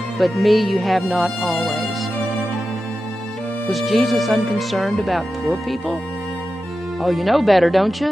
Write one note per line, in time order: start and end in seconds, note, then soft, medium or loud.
0.00 1.01 A#2 medium
0.00 0.96 A#3 medium
0.00 0.18 C5 medium
0.00 0.20 C6 loud
0.17 1.01 A#4 medium
0.17 0.98 A#5 loud
0.99 3.38 A2 medium
0.99 3.34 C4 medium
0.99 2.12 F5 loud
0.99 2.14 F6 loud
2.13 2.51 D5 loud
2.13 2.53 D6 loud
2.51 3.39 A4 medium
2.51 3.39 A5 loud
3.37 5.00 A#2 medium
3.37 5.00 A#3 medium
3.37 4.58 D5 loud
3.37 4.56 D6 loud
4.57 5.01 C5 medium
4.57 5.00 C6 medium
4.98 5.79 D#2 medium
4.98 5.79 C4 medium
4.98 5.80 A#4 medium
4.98 5.79 A#5 medium
5.80 8.07 F2 medium
5.80 6.63 C4 medium
5.80 6.69 A#4 medium
5.80 6.64 A#5 loud
6.63 7.09 F4 medium
6.63 7.48 A5 medium
6.67 7.50 A4 medium
7.07 7.51 D4 medium
7.49 7.92 C4 medium
7.91 8.07 D4 medium